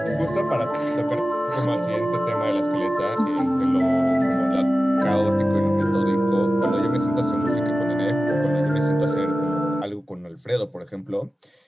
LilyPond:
<<
  \new Staff \with { instrumentName = "Pipe organ" } { \time 4/4 \key d \minor \tempo 4 = 73 << { d''2.~ d''8 r8 | r8 e''8 d''4 c''4 bes'4 | a'4 d''4 c''8 bes'8 a'4 | } \\ { r1 | <c' a'>2 <g e'>2 | <a d'>1 | } >> }
  \new Staff \with { instrumentName = "Pipe organ" } { \clef bass \time 4/4 \key d \minor <d, d>16 f'16 a'16 d'8 f'16 a'16 d'16 f16 f'16 a'16 d'8 f'16 a'16 d'16 | <f,, f,>4 c,4 <g,, g,>4 bes,4 | <f,, f,>4 bes,4 d4 e4 | }
>>